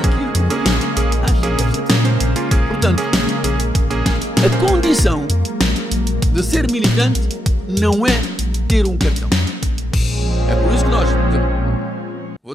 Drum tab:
CC |----------------|----------------|----------------|----------------|
HH |x-xxxxxxxxxxxxxx|x-xxxxxxxxxxxxxx|x-xxxxxxxxxxxxxx|x-xxxxxxxxxxxxxx|
SD |----o-------o---|----o-----o-o---|----o-------o---|----o-----o-o---|
BD |o-------o-------|o-------o-o---o-|o-------o-------|o-------o-o---o-|

CC |x---------------|
HH |----------------|
SD |----------------|
BD |o---------------|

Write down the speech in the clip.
aquilo que o partido acha que deve ser defendido. Portanto, a condição de ser militante não é ter um cartão. É por isso que nós, por exemplo, vou